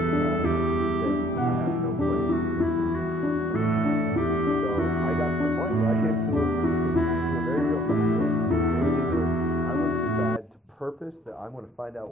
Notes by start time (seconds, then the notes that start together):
Already playing: E2 E3 G3 E4 A4
0.13 D4
0.42 E2 E4 G4
1.06 D4
1.36 B2 F#5
1.67 E4
1.98 E2 D4 G4
2.29 E4 F#4
2.60 E2 D4 E4 F#5
2.95 F#4
3.23 D4
3.54 A2 E4 A4
3.85 D4
4.16 E2 E4 G4
4.47 D4
4.77 E2 E4 F#4
5.40 D4
5.70 A2 F#4
6.02 E4
6.32 E2 D4 G4
6.64 E4 F#4
6.95 E2 E4
7.57 D4 F#4
7.88 A2 E4 G4
8.20 D4 F#4
8.50 E2 E4 A4
8.82 D4 G4
9.13 E2 E4 F#4
9.75 D4
10.06 A2 F#4